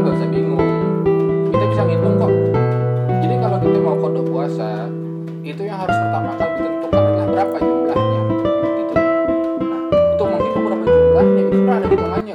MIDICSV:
0, 0, Header, 1, 2, 480
1, 0, Start_track
1, 0, Key_signature, 1, "minor"
1, 0, Tempo, 950872
1, 774, Time_signature, 2, 2, 24, 8
1, 774, Tempo, 1013514
1, 1254, Tempo, 1115242
1, 2693, Key_signature, 0, "minor"
1, 2694, Tempo, 1029160
1, 3654, Tempo, 1013514
1, 4134, Tempo, 963082
1, 5750, End_track
2, 0, Start_track
2, 0, Title_t, "Nylon-string guitar"
2, 0, Program_c, 0, 24
2, 0, Note_on_c, 0, 52, 55
2, 0, Note_on_c, 0, 55, 44
2, 0, Note_on_c, 0, 71, 60
2, 60, Note_on_c, 0, 64, 50
2, 175, Note_off_c, 0, 64, 0
2, 177, Note_on_c, 0, 67, 40
2, 273, Note_off_c, 0, 71, 0
2, 295, Note_off_c, 0, 67, 0
2, 297, Note_on_c, 0, 64, 51
2, 298, Note_on_c, 0, 69, 75
2, 404, Note_off_c, 0, 55, 0
2, 410, Note_on_c, 0, 55, 51
2, 525, Note_off_c, 0, 69, 0
2, 534, Note_on_c, 0, 67, 54
2, 645, Note_off_c, 0, 64, 0
2, 651, Note_on_c, 0, 64, 45
2, 754, Note_off_c, 0, 52, 0
2, 774, Note_off_c, 0, 55, 0
2, 774, Note_off_c, 0, 64, 0
2, 775, Note_off_c, 0, 67, 0
2, 775, Note_on_c, 0, 45, 56
2, 777, Note_on_c, 0, 72, 81
2, 890, Note_on_c, 0, 52, 45
2, 1007, Note_on_c, 0, 55, 43
2, 1128, Note_on_c, 0, 67, 42
2, 1236, Note_off_c, 0, 72, 0
2, 1240, Note_off_c, 0, 45, 0
2, 1251, Note_on_c, 0, 69, 72
2, 1253, Note_off_c, 0, 55, 0
2, 1253, Note_off_c, 0, 67, 0
2, 1254, Note_off_c, 0, 52, 0
2, 1254, Note_on_c, 0, 47, 58
2, 1365, Note_on_c, 0, 59, 38
2, 1477, Note_off_c, 0, 69, 0
2, 1486, Note_on_c, 0, 54, 41
2, 1488, Note_on_c, 0, 66, 64
2, 1606, Note_off_c, 0, 59, 0
2, 1611, Note_on_c, 0, 59, 34
2, 1711, Note_off_c, 0, 54, 0
2, 1713, Note_on_c, 0, 52, 40
2, 1718, Note_off_c, 0, 47, 0
2, 1720, Note_on_c, 0, 55, 26
2, 1723, Note_off_c, 0, 66, 0
2, 1726, Note_off_c, 0, 59, 0
2, 1728, Note_on_c, 0, 64, 28
2, 1732, Note_on_c, 0, 67, 54
2, 2206, Note_off_c, 0, 67, 0
2, 2666, Note_off_c, 0, 52, 0
2, 2670, Note_off_c, 0, 55, 0
2, 2674, Note_off_c, 0, 64, 0
2, 2691, Note_on_c, 0, 77, 85
2, 2693, Note_on_c, 0, 45, 47
2, 2847, Note_off_c, 0, 45, 0
2, 2856, Note_on_c, 0, 60, 42
2, 2858, Note_on_c, 0, 64, 44
2, 2921, Note_off_c, 0, 77, 0
2, 2932, Note_on_c, 0, 76, 67
2, 3015, Note_off_c, 0, 60, 0
2, 3015, Note_off_c, 0, 64, 0
2, 3020, Note_on_c, 0, 60, 43
2, 3021, Note_on_c, 0, 64, 47
2, 3162, Note_off_c, 0, 60, 0
2, 3162, Note_off_c, 0, 64, 0
2, 3164, Note_off_c, 0, 76, 0
2, 3177, Note_on_c, 0, 44, 57
2, 3177, Note_on_c, 0, 74, 82
2, 3333, Note_off_c, 0, 44, 0
2, 3337, Note_on_c, 0, 59, 36
2, 3340, Note_on_c, 0, 64, 43
2, 3491, Note_off_c, 0, 59, 0
2, 3491, Note_off_c, 0, 64, 0
2, 3496, Note_on_c, 0, 59, 41
2, 3498, Note_on_c, 0, 64, 48
2, 3636, Note_off_c, 0, 74, 0
2, 3638, Note_off_c, 0, 59, 0
2, 3638, Note_off_c, 0, 64, 0
2, 3655, Note_on_c, 0, 45, 55
2, 3658, Note_on_c, 0, 72, 75
2, 3809, Note_off_c, 0, 45, 0
2, 3816, Note_on_c, 0, 60, 43
2, 3819, Note_on_c, 0, 64, 47
2, 3886, Note_off_c, 0, 72, 0
2, 3890, Note_on_c, 0, 74, 70
2, 3968, Note_off_c, 0, 60, 0
2, 3972, Note_off_c, 0, 64, 0
2, 3974, Note_on_c, 0, 60, 47
2, 3977, Note_on_c, 0, 64, 50
2, 4122, Note_off_c, 0, 74, 0
2, 4129, Note_off_c, 0, 60, 0
2, 4131, Note_off_c, 0, 64, 0
2, 4132, Note_on_c, 0, 76, 85
2, 4135, Note_on_c, 0, 60, 48
2, 4138, Note_on_c, 0, 64, 52
2, 4286, Note_off_c, 0, 60, 0
2, 4286, Note_off_c, 0, 64, 0
2, 4292, Note_on_c, 0, 60, 41
2, 4294, Note_on_c, 0, 64, 46
2, 4448, Note_off_c, 0, 60, 0
2, 4449, Note_off_c, 0, 64, 0
2, 4453, Note_on_c, 0, 60, 51
2, 4456, Note_on_c, 0, 64, 48
2, 4595, Note_off_c, 0, 76, 0
2, 4598, Note_off_c, 0, 60, 0
2, 4599, Note_off_c, 0, 64, 0
2, 4612, Note_on_c, 0, 74, 86
2, 4614, Note_on_c, 0, 41, 54
2, 4768, Note_off_c, 0, 41, 0
2, 4770, Note_on_c, 0, 57, 50
2, 4774, Note_on_c, 0, 64, 50
2, 4842, Note_off_c, 0, 74, 0
2, 4847, Note_off_c, 0, 64, 0
2, 4849, Note_on_c, 0, 72, 69
2, 4921, Note_off_c, 0, 57, 0
2, 4927, Note_on_c, 0, 57, 47
2, 4930, Note_on_c, 0, 64, 53
2, 5074, Note_off_c, 0, 57, 0
2, 5075, Note_off_c, 0, 64, 0
2, 5081, Note_off_c, 0, 72, 0
2, 5083, Note_on_c, 0, 71, 86
2, 5086, Note_on_c, 0, 40, 71
2, 5245, Note_off_c, 0, 40, 0
2, 5246, Note_on_c, 0, 55, 49
2, 5249, Note_on_c, 0, 60, 54
2, 5400, Note_off_c, 0, 55, 0
2, 5403, Note_off_c, 0, 60, 0
2, 5406, Note_on_c, 0, 55, 55
2, 5409, Note_on_c, 0, 60, 53
2, 5549, Note_off_c, 0, 71, 0
2, 5554, Note_off_c, 0, 55, 0
2, 5555, Note_off_c, 0, 60, 0
2, 5569, Note_on_c, 0, 41, 65
2, 5570, Note_on_c, 0, 69, 77
2, 5600, Note_off_c, 0, 69, 0
2, 5602, Note_on_c, 0, 67, 71
2, 5635, Note_off_c, 0, 67, 0
2, 5637, Note_on_c, 0, 69, 87
2, 5727, Note_off_c, 0, 41, 0
2, 5730, Note_on_c, 0, 57, 53
2, 5733, Note_on_c, 0, 65, 52
2, 5750, Note_off_c, 0, 57, 0
2, 5750, Note_off_c, 0, 65, 0
2, 5750, Note_off_c, 0, 69, 0
2, 5750, End_track
0, 0, End_of_file